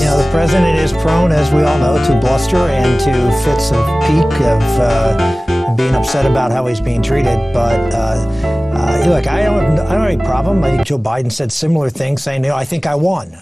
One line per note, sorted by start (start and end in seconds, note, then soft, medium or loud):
0.00 0.15 A1 medium
0.00 0.28 C#4 medium
0.04 0.47 G4 medium
0.04 0.28 C#5 medium
0.04 0.28 E5 medium
0.04 0.47 G5 loud
0.18 0.86 F1 loud
0.18 0.34 C#3 medium
0.33 0.45 G3 loud
0.33 0.45 G4 medium
0.33 0.46 G5 loud
0.48 0.63 F3 medium
0.48 0.72 G3 medium
0.48 0.72 G4 medium
0.48 0.76 A4 medium
0.48 0.72 G5 medium
0.48 0.77 A5 loud
0.77 0.93 F3 medium
0.77 0.89 G3 medium
0.77 0.90 G4 medium
0.77 0.90 G5 medium
0.91 1.33 A1 medium
0.91 1.16 C#4 medium
0.91 1.20 A4 medium
0.91 1.17 C#5 medium
0.91 1.17 E5 medium
0.91 1.21 A5 medium
1.07 1.22 E3 medium
1.22 1.46 C#4 medium
1.22 1.46 C#5 medium
1.22 1.46 E5 medium
1.36 2.04 D2 loud
1.36 1.52 C#3 medium
1.36 1.51 G4 medium
1.36 1.52 G5 medium
1.51 1.75 F3 loud
1.51 1.75 F4 loud
1.51 1.67 E5 medium
1.51 1.76 F5 medium
1.51 1.66 E6 medium
1.66 1.82 C#3 loud
1.66 1.74 F4 medium
1.66 1.75 F5 loud
1.80 1.92 A3 medium
1.80 1.96 F4 medium
1.80 1.92 A4 medium
1.80 1.93 D5 medium
1.84 1.96 F5 medium
1.95 2.11 D3 medium
1.95 2.07 F3 medium
1.95 2.07 F4 medium
1.95 2.04 F4 medium
1.95 2.07 F5 medium
1.99 2.05 F5 loud
2.08 2.50 A1 medium
2.08 2.34 C#4 medium
2.08 2.38 G4 medium
2.08 2.34 C#5 medium
2.08 2.34 E5 medium
2.13 2.42 G5 loud
2.25 2.40 C#3 medium
2.39 2.63 C#4 medium
2.39 2.47 A4 medium
2.39 2.63 C#5 medium
2.39 2.64 E5 medium
2.39 2.48 A5 loud
2.53 3.22 F1 medium
2.53 2.70 C#3 medium
2.53 2.69 E6 medium
2.57 2.69 E5 medium
2.68 2.80 G3 loud
2.68 2.81 G4 medium
2.68 2.97 G4 medium
2.68 2.81 G5 medium
2.68 2.99 G5 loud
2.83 2.99 F3 loud
2.83 3.07 G3 medium
2.83 3.08 G4 medium
2.83 3.08 G5 medium
2.99 3.26 G4 medium
2.99 3.27 G5 loud
3.13 3.28 F3 medium
3.13 3.25 G3 medium
3.13 3.25 G4 medium
3.13 3.26 G5 medium
3.27 3.68 A1 medium
3.27 3.52 C#4 medium
3.27 3.69 A4 medium
3.27 3.52 C#5 medium
3.27 3.52 E5 medium
3.27 3.70 A5 loud
3.44 3.59 E3 medium
3.57 3.81 C#4 medium
3.57 3.82 C#5 medium
3.57 3.82 E5 medium
3.71 4.40 D2 loud
3.71 3.88 C#3 medium
3.71 3.87 C#5 medium
3.71 3.88 C#6 loud
3.87 4.11 F3 loud
3.87 4.11 F4 loud
3.87 3.94 A4 medium
3.87 4.11 F5 loud
3.87 3.95 A5 loud
4.01 4.17 C#3 medium
4.01 4.09 A4 medium
4.01 4.10 A5 loud
4.16 4.28 A3 medium
4.16 4.28 A4 medium
4.16 4.24 A#4 medium
4.16 4.28 D5 medium
4.16 4.24 A#5 medium
4.30 4.46 D3 medium
4.30 4.42 F3 medium
4.30 4.43 F4 medium
4.30 4.59 A4 medium
4.30 4.43 F5 medium
4.30 4.59 A5 loud
4.45 4.86 A1 medium
4.45 4.70 C#4 medium
4.45 4.70 C#5 medium
4.45 4.70 E5 medium
4.60 4.76 C#3 medium
4.60 4.88 G4 medium
4.60 4.89 G5 loud
4.75 4.99 C#4 medium
4.75 4.99 C#5 medium
4.75 4.99 E5 medium
4.89 5.17 F1 loud
4.89 5.05 C#3 loud
4.89 4.98 E5 medium
4.89 4.97 E6 medium
5.04 5.16 G3 loud
5.04 5.16 G4 loud
5.04 5.21 E5 medium
5.04 5.17 G5 medium
5.04 5.19 E6 medium
5.18 5.29 F2 medium
5.18 5.34 F3 loud
5.18 5.28 F4 medium
5.18 5.28 G4 loud
5.18 5.28 A4 loud
5.18 5.29 F5 loud
5.18 5.29 G5 loud
5.18 5.29 A5 loud
5.48 5.59 F2 loud
5.48 5.63 F3 medium
5.48 5.58 F4 loud
5.48 5.58 G4 medium
5.48 5.58 A4 loud
5.48 5.58 F5 loud
5.48 5.58 G5 loud
5.48 5.58 A5 loud
5.79 5.94 E3 medium
5.91 6.03 A1 loud
5.91 6.02 E4 medium
5.91 6.02 G4 medium
5.91 6.02 A4 loud
5.91 6.02 E5 loud
5.91 6.02 G5 medium
5.91 6.02 A5 loud
6.07 6.23 C#3 medium
6.21 6.32 A1 loud
6.21 6.31 E4 loud
6.21 6.31 G4 loud
6.21 6.31 A4 loud
6.21 6.32 E5 medium
6.21 6.31 G5 medium
6.21 6.32 A5 medium
6.36 6.56 A3 medium
6.36 6.56 D4 soft
6.36 6.57 F4 medium
6.66 6.95 E4 medium
6.66 7.07 E5 medium
6.80 7.21 A1 medium
6.96 7.15 G3 medium
6.96 7.15 C#4 soft
6.96 7.16 E4 medium
7.11 7.25 F4 medium
7.11 7.25 F5 medium
7.24 7.93 F1 medium
7.24 7.67 G4 medium
7.24 7.53 C#5 medium
7.24 7.67 E5 medium
7.24 7.67 G5 medium
7.55 8.11 G3 medium
7.55 8.11 A3 medium
7.55 7.69 F4 medium
7.70 7.84 F4 medium
7.70 7.84 A4 medium
7.70 7.84 C5 medium
7.70 7.84 F5 loud
7.85 8.13 E4 medium
7.85 8.26 E5 medium
7.98 8.39 A1 medium
8.13 8.55 G3 medium
8.13 8.56 C#4 medium
8.13 8.42 E4 medium
8.42 9.11 D2 loud
8.42 8.84 E4 medium
8.42 8.84 A4 medium
8.42 8.84 C#5 medium
8.42 8.84 E5 medium
8.71 9.14 A3 medium
8.71 9.14 D4 medium
8.71 8.86 F4 medium
8.87 9.02 F4 medium
8.87 9.02 A4 medium
8.87 9.02 D5 medium
8.87 9.01 F5 loud
9.01 9.43 G4 medium
9.01 9.43 G5 loud
9.15 9.57 A1 medium
9.31 9.73 G3 medium
9.31 9.73 C#4 medium
9.31 9.59 E4 medium
9.46 9.60 F4 medium
9.46 9.60 F5 medium
9.59 10.28 F1 medium
9.59 10.02 E4 medium
9.59 10.02 A4 medium
9.59 9.88 C#5 medium
9.59 10.02 E5 medium
9.89 10.46 G3 medium
9.89 10.46 A3 medium
9.89 10.46 F4 medium
10.20 10.49 E4 medium
10.20 10.61 E5 medium
10.33 10.75 A1 medium
10.49 10.69 G3 medium
10.49 10.69 C#4 medium
10.49 10.69 E4 medium
10.64 10.78 F4 medium
10.64 10.78 F5 medium
10.78 10.83 D2 medium
10.78 10.83 G4 medium
10.78 10.83 C#5 medium
10.78 10.83 E5 medium
10.78 10.83 G5 medium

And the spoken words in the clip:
You know, the president is prone, as we all know, to bluster and to fits of pique of uh, being upset about how he's being treated. But uh, uh, look, I don't, have, I don't have any problem. I think Joe Biden said similar things, saying, you know, I think I won.